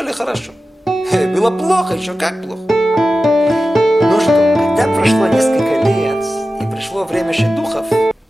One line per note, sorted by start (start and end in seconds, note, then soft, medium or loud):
0.00 0.29 D2 medium
0.00 1.25 D4 soft
0.34 1.08 D2 medium
0.87 1.88 F#4 medium
1.12 1.85 D2 medium
1.12 3.99 F#3 medium
1.91 2.64 D2 medium
2.69 3.42 D2 medium
2.69 2.96 A4 medium
2.97 3.22 E4 medium
3.24 3.49 D4 medium
3.47 4.20 D2 medium
3.47 3.75 E4 medium
3.75 4.01 A4 medium
4.00 5.04 F#3 soft
4.00 4.27 E4 medium
4.26 4.77 F#2 medium
4.26 4.53 D4 medium
4.55 4.80 E4 medium
4.78 5.04 G2 medium
4.78 5.05 A4 medium
5.04 5.77 A2 medium
5.04 8.11 A3 soft
5.04 5.31 E4 medium
5.32 5.57 C4 medium
5.59 5.84 E4 medium
5.82 6.55 A2 medium
5.82 7.40 G4 medium
6.60 7.33 A2 medium
7.12 7.37 E4 soft
7.38 8.11 A2 medium
7.38 8.11 E4 soft
7.92 8.11 A4 medium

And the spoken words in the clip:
или хорошо? Было плохо, еще как плохо. Ну что, когда прошло несколько лет и пришло время духов,